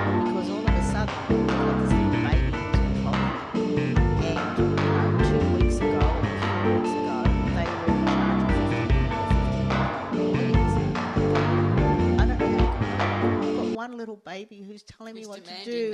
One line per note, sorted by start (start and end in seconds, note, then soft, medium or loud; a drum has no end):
0.00 0.18 G2 loud
0.06 0.65 G3 medium
0.06 0.65 A#3 medium
0.06 0.65 D4 medium
0.06 0.65 F4 medium
0.06 0.66 A5 medium
0.06 closed hi-hat soft
0.26 muted clean electric guitar stroke soft
0.26 closed hi-hat loud
0.47 closed hi-hat medium
0.67 0.83 C2 medium
0.67 0.89 A#3 loud
0.67 0.89 D4 medium
0.67 0.89 E4 loud
0.67 0.89 A4 loud
0.67 kick loud
0.67 closed hi-hat medium
0.89 1.04 C2 medium
0.89 closed hi-hat soft
1.08 muted clean electric guitar stroke soft
1.08 clap medium
1.08 closed hi-hat loud
1.29 1.92 C2 medium
1.29 1.86 G3 medium
1.29 1.86 A#3 medium
1.29 1.86 D4 medium
1.29 1.86 E4 medium
1.29 1.87 A4 loud
1.29 closed hi-hat medium
1.49 muted clean electric guitar stroke soft
1.49 clap loud
1.49 closed hi-hat medium
1.70 muted clean electric guitar stroke soft
1.70 closed hi-hat soft
1.90 2.06 G2 medium
1.90 2.27 G3 medium
1.90 2.22 A#3 medium
1.90 2.27 A#3 medium
1.90 2.28 D4 medium
1.90 2.22 D4 medium
1.90 2.22 E4 medium
1.90 2.28 E4 medium
1.90 2.22 A4 medium
1.90 kick medium
1.90 closed hi-hat medium
2.11 2.27 A#2 medium
2.11 closed hi-hat medium
2.31 2.48 C3 medium
2.31 kick loud
2.31 closed hi-hat medium
2.53 2.84 A#3 loud
2.53 2.84 D4 medium
2.53 2.84 E4 loud
2.53 2.84 A4 loud
2.53 closed hi-hat soft
2.73 3.26 C2 medium
2.73 kick loud
2.73 closed hi-hat loud
2.94 closed hi-hat medium
3.13 3.35 A#3 medium
3.13 3.35 D4 medium
3.13 3.35 E4 medium
3.13 3.36 C5 medium
3.13 clap loud
3.13 closed hi-hat medium
3.35 closed hi-hat soft
3.54 4.54 F3 medium
3.54 4.53 G3 medium
3.54 4.53 A#3 medium
3.54 4.54 D4 medium
3.54 4.54 A4 medium
3.54 muted clean electric guitar stroke soft
3.54 closed hi-hat loud
3.76 3.91 C3 medium
3.76 closed hi-hat medium
3.96 4.12 G1 medium
3.96 4.17 A#3 loud
3.96 4.18 F4 medium
3.96 4.18 A4 loud
3.96 kick loud
3.96 closed hi-hat medium
4.16 4.32 G1 medium
4.16 closed hi-hat soft
4.37 muted clean electric guitar stroke soft
4.37 clap medium
4.37 closed hi-hat loud
4.57 5.20 G1 medium
4.57 5.14 G3 medium
4.57 5.15 A#3 medium
4.57 5.15 D4 medium
4.57 5.15 F4 medium
4.57 5.15 A4 medium
4.57 closed hi-hat medium
4.78 muted clean electric guitar stroke soft
4.78 clap loud
4.78 closed hi-hat medium
4.99 muted clean electric guitar stroke soft
4.99 closed hi-hat soft
5.19 5.35 D2 medium
5.19 5.77 G3 medium
5.19 5.77 A#3 medium
5.19 5.51 A#3 medium
5.19 5.77 D4 medium
5.19 5.77 F4 medium
5.19 5.51 F4 medium
5.19 5.51 G4 medium
5.19 5.77 A4 loud
5.19 5.58 C5 medium
5.19 kick medium
5.19 closed hi-hat medium
5.40 5.56 F2 medium
5.40 closed hi-hat medium
5.61 5.81 D5 medium
5.61 kick loud
5.61 closed hi-hat medium
5.81 6.04 G3 medium
5.81 6.12 A#3 loud
5.81 6.04 A#3 medium
5.81 6.04 D4 medium
5.81 6.12 F4 medium
5.81 6.05 F4 medium
5.81 6.13 A4 loud
5.81 6.05 A4 loud
5.81 6.39 E5 medium
5.81 closed hi-hat soft
6.01 kick loud
6.01 clap medium
6.01 closed hi-hat medium
6.23 6.76 G2 loud
6.23 closed hi-hat medium
6.42 6.64 A#3 medium
6.42 6.64 F4 medium
6.42 6.64 A4 medium
6.42 6.63 F5 medium
6.42 clap loud
6.42 closed hi-hat medium
6.63 7.23 G3 medium
6.63 7.23 A#3 medium
6.63 7.23 D4 medium
6.63 7.23 F4 medium
6.63 7.23 A4 medium
6.63 6.83 G5 medium
6.63 closed hi-hat soft
6.84 7.22 A5 medium
6.84 muted clean electric guitar stroke soft
6.84 closed hi-hat medium
7.06 closed hi-hat medium
7.25 7.41 C2 medium
7.25 7.46 A#3 loud
7.25 10.51 A#3 medium
7.25 7.46 D4 medium
7.25 7.46 E4 medium
7.25 7.47 A4 loud
7.25 10.51 E5 medium
7.25 10.51 A5 medium
7.25 10.51 D6 medium
7.25 kick loud
7.25 closed hi-hat medium
7.45 7.61 C2 medium
7.45 closed hi-hat soft
7.66 muted clean electric guitar stroke soft
7.66 clap medium
7.66 closed hi-hat medium
7.87 8.50 C2 medium
7.87 8.43 G3 medium
7.87 8.44 A#3 medium
7.87 8.44 D4 medium
7.87 8.44 E4 medium
7.87 8.44 A5 loud
7.87 closed hi-hat medium
8.07 muted clean electric guitar stroke soft
8.07 clap loud
8.07 closed hi-hat medium
8.28 muted clean electric guitar stroke soft
8.28 closed hi-hat soft
8.48 8.64 G2 medium
8.48 8.85 G3 medium
8.48 8.79 A#3 medium
8.48 8.85 A#3 medium
8.48 8.80 D4 medium
8.48 8.85 D4 medium
8.48 8.80 E4 medium
8.48 8.86 E4 medium
8.48 8.80 G4 medium
8.48 kick medium
8.48 closed hi-hat loud
8.70 8.85 A#2 medium
8.70 closed hi-hat medium
8.89 9.05 C3 medium
8.89 kick loud
8.89 closed hi-hat medium
9.11 9.41 A#3 loud
9.11 9.42 D4 medium
9.11 9.42 E4 medium
9.11 9.42 A4 loud
9.11 closed hi-hat soft
9.30 9.84 C2 medium
9.30 kick loud
9.30 closed hi-hat medium
9.52 closed hi-hat medium
9.71 9.93 A#3 medium
9.71 9.93 D4 medium
9.71 9.93 E4 medium
9.71 9.93 C5 medium
9.71 clap loud
9.71 closed hi-hat medium
9.93 closed hi-hat soft
10.12 11.12 F3 medium
10.12 11.11 G3 medium
10.12 11.11 A#3 medium
10.12 11.11 D4 medium
10.12 11.12 A4 medium
10.12 muted clean electric guitar stroke soft
10.12 closed hi-hat medium
10.33 10.49 C3 medium
10.33 closed hi-hat medium
10.54 10.69 G1 loud
10.54 10.75 A#3 loud
10.54 10.75 F4 loud
10.54 10.75 A4 loud
10.54 13.75 F5 medium
10.54 13.75 G5 medium
10.54 kick loud
10.54 closed hi-hat medium
10.75 10.90 G1 medium
10.75 closed hi-hat soft
10.95 muted clean electric guitar stroke soft
10.95 clap medium
10.95 closed hi-hat medium
11.15 11.77 G1 medium
11.15 11.72 G3 medium
11.15 11.72 A#3 medium
11.15 11.72 D4 medium
11.15 11.73 F4 medium
11.15 11.73 A4 medium
11.15 closed hi-hat medium
11.36 muted clean electric guitar stroke soft
11.36 clap loud
11.36 closed hi-hat medium
11.57 muted clean electric guitar stroke soft
11.57 closed hi-hat soft
11.77 11.93 D2 medium
11.77 12.34 G3 medium
11.77 12.34 A#3 medium
11.77 12.09 A#3 medium
11.77 12.34 D4 medium
11.77 12.09 F4 medium
11.77 12.35 F4 medium
11.77 12.09 A4 medium
11.77 12.35 A5 loud
11.77 kick soft
11.77 closed hi-hat medium
11.99 12.13 F2 medium
11.99 closed hi-hat medium
12.18 kick loud
12.18 closed hi-hat medium
12.39 12.62 G3 loud
12.39 12.70 A#3 loud
12.39 12.62 A#3 medium
12.39 12.62 D4 medium
12.39 12.70 F4 loud
12.39 12.62 F4 medium
12.39 12.70 A4 loud
12.39 12.63 A4 loud
12.39 closed hi-hat soft
12.59 kick loud
12.59 clap medium
12.59 closed hi-hat medium
12.81 13.33 G2 loud
12.81 closed hi-hat medium
13.00 13.22 A#3 medium
13.00 13.22 F4 medium
13.00 13.22 G4 loud
13.00 clap medium
13.00 closed hi-hat medium
13.21 13.75 G3 medium
13.21 13.75 A#3 medium
13.21 13.75 D4 medium
13.21 13.75 F4 medium
13.21 13.75 A4 medium
13.21 closed hi-hat soft
13.42 muted clean electric guitar stroke soft
13.42 closed hi-hat medium
13.63 closed hi-hat medium